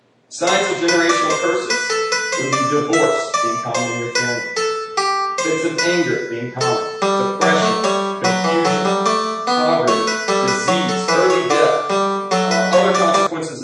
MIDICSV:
0, 0, Header, 1, 2, 480
1, 0, Start_track
1, 0, Tempo, 820793
1, 30, Time_signature, 4, 2, 24, 8
1, 3390, Tempo, 814111
1, 7794, End_track
2, 0, Start_track
2, 0, Title_t, "Harpsichord"
2, 0, Program_c, 0, 6
2, 277, Note_on_c, 0, 72, 61
2, 425, Note_off_c, 0, 72, 0
2, 517, Note_on_c, 0, 71, 63
2, 632, Note_off_c, 0, 71, 0
2, 639, Note_on_c, 0, 74, 59
2, 753, Note_off_c, 0, 74, 0
2, 762, Note_on_c, 0, 72, 58
2, 908, Note_off_c, 0, 72, 0
2, 995, Note_on_c, 0, 71, 58
2, 1110, Note_on_c, 0, 69, 63
2, 1111, Note_off_c, 0, 71, 0
2, 1229, Note_off_c, 0, 69, 0
2, 1240, Note_on_c, 0, 71, 65
2, 1354, Note_off_c, 0, 71, 0
2, 1360, Note_on_c, 0, 72, 52
2, 1474, Note_off_c, 0, 72, 0
2, 1478, Note_on_c, 0, 74, 61
2, 1626, Note_off_c, 0, 74, 0
2, 1715, Note_on_c, 0, 76, 65
2, 1863, Note_off_c, 0, 76, 0
2, 1953, Note_on_c, 0, 74, 67
2, 2101, Note_off_c, 0, 74, 0
2, 2191, Note_on_c, 0, 72, 64
2, 2340, Note_off_c, 0, 72, 0
2, 2429, Note_on_c, 0, 71, 74
2, 2579, Note_off_c, 0, 71, 0
2, 2670, Note_on_c, 0, 69, 63
2, 2819, Note_off_c, 0, 69, 0
2, 2909, Note_on_c, 0, 67, 63
2, 3058, Note_off_c, 0, 67, 0
2, 3148, Note_on_c, 0, 72, 68
2, 3297, Note_off_c, 0, 72, 0
2, 3383, Note_on_c, 0, 71, 58
2, 3852, Note_off_c, 0, 71, 0
2, 3869, Note_on_c, 0, 69, 58
2, 4111, Note_on_c, 0, 55, 63
2, 4259, Note_off_c, 0, 55, 0
2, 4335, Note_off_c, 0, 69, 0
2, 4344, Note_on_c, 0, 74, 60
2, 4345, Note_on_c, 0, 54, 79
2, 4464, Note_off_c, 0, 54, 0
2, 4466, Note_on_c, 0, 57, 74
2, 4495, Note_off_c, 0, 74, 0
2, 4585, Note_off_c, 0, 57, 0
2, 4593, Note_on_c, 0, 55, 72
2, 4594, Note_on_c, 0, 73, 56
2, 4742, Note_off_c, 0, 55, 0
2, 4742, Note_off_c, 0, 73, 0
2, 4831, Note_on_c, 0, 54, 78
2, 4835, Note_on_c, 0, 71, 63
2, 4948, Note_off_c, 0, 54, 0
2, 4949, Note_on_c, 0, 52, 73
2, 4983, Note_off_c, 0, 71, 0
2, 5067, Note_off_c, 0, 52, 0
2, 5071, Note_on_c, 0, 69, 64
2, 5072, Note_on_c, 0, 54, 71
2, 5188, Note_off_c, 0, 54, 0
2, 5190, Note_on_c, 0, 55, 66
2, 5220, Note_off_c, 0, 69, 0
2, 5307, Note_off_c, 0, 55, 0
2, 5312, Note_on_c, 0, 74, 58
2, 5313, Note_on_c, 0, 57, 77
2, 5462, Note_off_c, 0, 57, 0
2, 5557, Note_on_c, 0, 59, 67
2, 5705, Note_off_c, 0, 59, 0
2, 5779, Note_off_c, 0, 74, 0
2, 5795, Note_on_c, 0, 73, 70
2, 5799, Note_on_c, 0, 57, 82
2, 5911, Note_off_c, 0, 73, 0
2, 5912, Note_on_c, 0, 71, 57
2, 5946, Note_off_c, 0, 57, 0
2, 6029, Note_off_c, 0, 71, 0
2, 6034, Note_on_c, 0, 69, 56
2, 6035, Note_on_c, 0, 55, 74
2, 6150, Note_off_c, 0, 69, 0
2, 6150, Note_on_c, 0, 71, 58
2, 6184, Note_off_c, 0, 55, 0
2, 6268, Note_off_c, 0, 71, 0
2, 6269, Note_on_c, 0, 54, 79
2, 6269, Note_on_c, 0, 73, 67
2, 6387, Note_off_c, 0, 73, 0
2, 6392, Note_on_c, 0, 69, 60
2, 6418, Note_off_c, 0, 54, 0
2, 6506, Note_on_c, 0, 52, 78
2, 6507, Note_on_c, 0, 71, 61
2, 6508, Note_off_c, 0, 69, 0
2, 6626, Note_off_c, 0, 71, 0
2, 6635, Note_on_c, 0, 73, 55
2, 6656, Note_off_c, 0, 52, 0
2, 6749, Note_off_c, 0, 73, 0
2, 6754, Note_on_c, 0, 50, 76
2, 6756, Note_on_c, 0, 74, 63
2, 6901, Note_off_c, 0, 50, 0
2, 6987, Note_on_c, 0, 55, 82
2, 7136, Note_off_c, 0, 55, 0
2, 7217, Note_off_c, 0, 74, 0
2, 7232, Note_on_c, 0, 54, 75
2, 7234, Note_on_c, 0, 69, 66
2, 7348, Note_off_c, 0, 69, 0
2, 7349, Note_on_c, 0, 71, 64
2, 7465, Note_off_c, 0, 71, 0
2, 7476, Note_on_c, 0, 73, 57
2, 7589, Note_off_c, 0, 73, 0
2, 7606, Note_on_c, 0, 74, 56
2, 7697, Note_off_c, 0, 54, 0
2, 7715, Note_off_c, 0, 74, 0
2, 7721, Note_on_c, 0, 55, 75
2, 7722, Note_on_c, 0, 74, 64
2, 7794, Note_off_c, 0, 55, 0
2, 7794, Note_off_c, 0, 74, 0
2, 7794, End_track
0, 0, End_of_file